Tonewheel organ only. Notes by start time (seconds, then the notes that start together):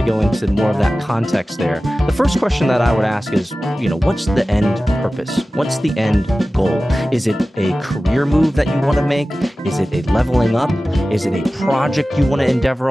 0.00 C3
0.08 E3 A#3 D4
0.34 A#3 D4
0.49 C3
0.59 A#3 D4
0.84 F3 C4 E4
1.09 D3
1.24 F3 C4 E4
1.49 F3 C4 E4
1.75 D3
1.85 C4 E4
2.00 D3
2.10 F3 C4 E4
2.35 C4 E4
2.51 D3
2.60 F3 C4 E4
2.85 E3 A#3 D4
3.12 C3
3.26 E3 A#3 D4
3.51 E3 A#3 D4
3.77 C3
3.86 A#3 D4
4.01 C3
4.11 E3 A#3 D4
4.36 A#3 D4
4.51 C3
4.61 E3 A#3 D4
4.87 E3 A#3 D4
5.12 C3
5.28 E3 A#3 D4
5.53 E3 A#3 D4
5.79 C3
5.89 A#3 D4
6.04 C3
6.14 E3 A#3 D4
6.41 A#3 D4
6.56 C3
6.66 E3 A#3 D4
6.91 E3 A#3 D4
7.16 C3
7.32 E3 A#3 D4
7.57 E3 A#3 D4
7.82 C3
7.91 A#3 D4
8.07 C3
8.17 E3 A#3 D4
8.42 A#3 D4
8.58 C3
8.67 E3 A#3 D4
8.93 F3 C4 E4
9.19 D3
9.34 F3 C4 E4
9.59 F3 C4 E4
9.85 D3
9.94 C4 E4
10.10 D3
10.20 F3 C4 E4
10.46 C4 E4
10.61 D3
10.71 F3 C4 E4
10.96 G2 D3
11.12 A#3 F4
11.21 A3 A#3 F4
11.61 A3 A#3 F4
11.88 G2 D3
11.98 A#3 F4
12.12 G2 D3
12.22 A3 A#3 F4
12.48 A#3 F4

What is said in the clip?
go into more of that context there, the first question that I would ask is, you know, what's the end purpose? What's the end goal? Is it a career move that you want to make? Is it a leveling up? Is it a project you want to endeavor